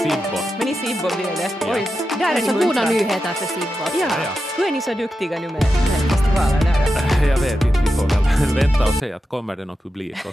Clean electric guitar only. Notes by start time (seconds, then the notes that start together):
0.11 G3 G4
0.61 A3 A4
1.11 G3 G4
1.61 A3 A4
2.11 A3 A4
2.61 A3 A4
3.11 A3 A4
3.61 A3 A4
3.86 A3 A4
4.11 A3 A4
4.36 A3 A4
4.61 A3 A4
4.86 A3 A4
5.11 A3 A4
5.36 A3 A4
5.61 A3 A4
6.11 G3 G4
6.61 A3 A4
8.11 A3 A4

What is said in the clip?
i Sibbo. Men i Sibbo blir det. Ja. Oj, där är, är så muntra. goda nyheter för Sibbo. Ja. Ja, ja. Hur är ni så duktiga nu med, med festivaler där då? Jag vet inte, vi får väl vänta och se att kommer det någon publik och